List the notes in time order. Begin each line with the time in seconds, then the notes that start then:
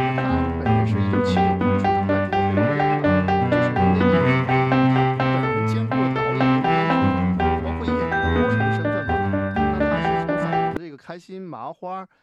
Already playing: C3
0.18 C4
0.30 E2
0.66 A2 G4
0.90 G2
1.13 B3
1.25 F#2
1.37 G4
1.61 G2 B3
1.84 G4
1.98 G2
2.09 D4
2.33 G2 G4
2.57 D4
2.69 D3
2.80 G4
3.04 F#2 D4
3.28 G4
3.41 B2
3.52 D4
3.76 F#2 G4
4.00 B3
4.12 E3
4.24 C3
4.48 C3 G4
4.72 C4
4.83 C3
4.96 G4
5.19 C3 C4
5.43 A4
5.55 A2
5.91 C3 C4
6.16 A4
6.28 C3
6.41 C4
6.64 E3 G4
6.90 C4
7.02 G2
7.15 F#2
7.39 E2 G4
7.63 E2
7.88 B3
8.00 E3
8.12 G4 G6
8.24 E2
8.36 B3
8.48 A2
8.60 G4
8.85 D4
9.08 E2 G4
9.20 G2
9.33 D4
9.56 D2 G4
9.80 D4
9.92 E3
10.05 G4
10.29 D4
10.40 E3
10.53 G4